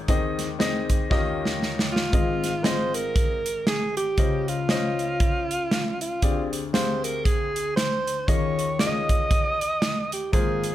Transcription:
0.08 D#2 D#3 C4 D#4 G#4 D#5, kick, closed hi-hat
0.39 snare, closed hi-hat
0.59 C4 D#4 G#4 D#5, snare, closed hi-hat
0.90 kick, closed hi-hat
1.10 D#2 D#3 C#4 F4 G4 D#5, kick, snare
1.45 snare
1.62 snare
1.79 snare
1.92 F4
1.96 snare
2.13 G#1 G#2 C4 F4 G#4 D#5, kick, closed hi-hat
2.44 snare, closed hi-hat
2.64 C4 F4 G#4 C5 D#5, snare, closed hi-hat
2.94 A#4, closed hi-hat
3.16 kick, closed hi-hat
3.46 closed hi-hat
3.67 G#4, snare, closed hi-hat
3.97 G4, closed hi-hat
4.18 C#2 C#3 C#4 F4 C5 D#5, kick, closed hi-hat
4.48 F4, closed hi-hat
4.69 C#4 F4 C5 D#5, snare, closed hi-hat
4.99 closed hi-hat
5.20 kick, closed hi-hat
5.51 closed hi-hat
5.71 snare, closed hi-hat
6.01 F4, closed hi-hat
6.22 D2 D3 C4 G4 G#4 D5, kick, closed hi-hat
6.53 closed hi-hat
6.73 C4 G4 G#4 C5 F5, snare, closed hi-hat
7.04 A#4, closed hi-hat
7.25 G#4, kick, closed hi-hat
7.56 closed hi-hat
7.76 C5, snare, closed hi-hat
8.07 closed hi-hat
8.27 D#2 D#3 C#4 F4 G#4 C#5 D#5, kick, closed hi-hat
8.59 closed hi-hat
8.79 C#4 F4 G#4 D5 D#5, snare, closed hi-hat
8.86 D#5
9.09 kick, closed hi-hat
9.31 kick, closed hi-hat
9.61 closed hi-hat
9.82 snare, closed hi-hat
10.12 G4, closed hi-hat
10.32 G#1 G#2 A#3 F4 G#4 C5, kick, closed hi-hat
10.64 closed hi-hat

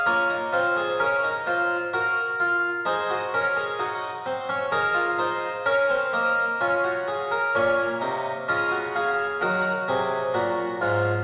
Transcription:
0.06 A#3 F4 C#5
0.30 D#4
0.53 C4 F4
0.77 G#4
1.00 C#4 A#4
1.24 D#4
1.46 F4 C5
1.93 F#4 A#4
2.40 F4
2.85 D#4 G#4 C5
3.10 F#4
3.34 C#4 A#4
3.56 G#4
3.79 D#4 F#4
4.26 C4
4.49 C#4
4.72 D#4 G#4 A#4
4.95 F4
5.19 D#4 C5
5.66 C#4 A#4 C#5
5.90 C4
6.13 A#3 D#5
6.61 C#4 F4
6.84 F#4
7.08 G#4
7.31 A#4
7.55 A#2 A#3 C#4 C#5
8.01 C3 D#4
8.48 C#3 F4 D#5
8.71 F#4
8.95 G#4 F5
9.41 D#3 F#3 A#4 F#5
9.88 C3 G#4
10.34 A#2 F#4
10.81 G#2 F4

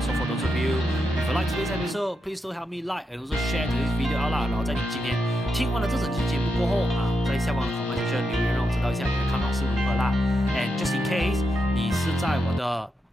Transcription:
Already playing: A#1 A#3 D4 F4 G4 A#4 D5 G5
0.05 A#2 D3 F3 D5
0.13 A#2 D3
0.21 A#2 D3
0.28 A#2 D3
0.37 A#2 D3
0.43 D#2 D#3 F3 A#4 D#5
0.52 D#3 F3
0.59 D#3 F3
0.67 D#3 F3
0.75 D#3 F3
0.81 D#3 F3 A#3
0.89 D#3 F3
0.98 D#3 F3
1.04 D#3 F3
1.13 D#3 F3
1.17 D#3 F3 D#4 A#4
1.28 D#3 F3
1.35 D#3 F3
1.43 D#3 F3
1.51 A#1 D#3 F3 G4 C5
1.58 D#3 F3
1.66 D#3 F3
1.73 D#3 F3
1.81 D#3 F3
3.31 A#1 A#2 F3 A#3 F4 A#4 F5 A#5
3.68 A#1 A#3 A#4
4.05 F4 C5
4.40 A#3 A#4
4.75 A#2 F3 A#3 C5
5.11 A#2 D4 D5
5.46 A#1 F4
5.82 D4 D5
6.18 A#1 A#2 F3 A#3 A#4
6.54 A#1 A#3
6.90 F4 A#4
7.26 A#3 C5
7.61 A#2 F3 A#3
7.97 A#2 D4 A#4
8.33 A#1 F4 D5
8.70 D4
9.03 C2 C3 G3 C4 D#4 G4 D#5 C6
9.41 C2 G3 A#4
9.77 G4 C5
10.12 G3 A#4
10.47 C3 D#3 G3 C4 C5
10.85 C3 D5
11.20 C2 G4
11.56 D#5
11.90 F2 C3 A4 C5 F5
11.94 F3
12.27 F2 A3

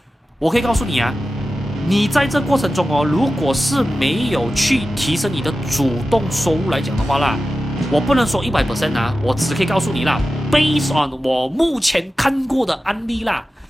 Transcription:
0.55 C#1 C#2 G#2 C#3
0.96 E1
1.36 F#1
1.75 G#2 C#3
1.79 C#2
2.16 A#1 C#2 G#2 C#3
2.97 B1
3.76 C#1 C#2 G#2 C#3
4.19 E1
4.58 F#1
4.97 C#2 G#2 C#3
5.38 A#1 C#2 G#2 C#3
6.19 B1
6.97 C#1 C#2 G#2 C#3, kick, crash
7.78 B1 B2 F#3 B3, snare, crash
8.18 C#1 C#2 G#2
8.58 C#1 C#2 G#2 C#3, kick, crash
8.98 C#1 C#2 G#2
9.38 E1 E2 B2 E3, snare, crash
10.18 C#1 C#2 G#2 C#3, kick, crash

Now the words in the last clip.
我可以告诉你啊。你在这过程中哦，如果是没有去提升你的主动收入来讲的话啦，我不能说一百 percent 啊，我只可以告诉你啦，based on 我目前看过的案例啦，